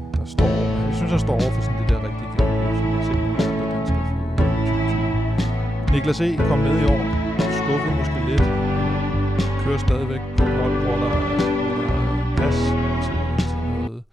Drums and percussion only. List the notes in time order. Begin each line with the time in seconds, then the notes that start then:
0.14 floor tom
0.39 kick, floor tom, crash
1.39 snare
1.89 kick, floor tom
2.39 kick, floor tom
3.14 floor tom
3.39 snare
3.88 floor tom
4.38 floor tom
5.38 snare
5.88 kick, floor tom
6.38 floor tom
6.88 kick
7.13 floor tom
7.39 snare
7.88 floor tom
8.38 kick, floor tom
9.39 snare
9.88 kick, floor tom
10.38 kick, floor tom
11.13 floor tom
11.39 snare
11.89 floor tom
12.37 floor tom
13.38 snare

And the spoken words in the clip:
der står over, jeg synes, han står over for sådan det der rigtige gennembrud, som vi har set nogle af de andre danskere få i 2020. Niklas E. kom med i år, skuffede måske lidt, øh, kører stadigvæk på et hold, hvor der, er- hvor der er plads til, til noget,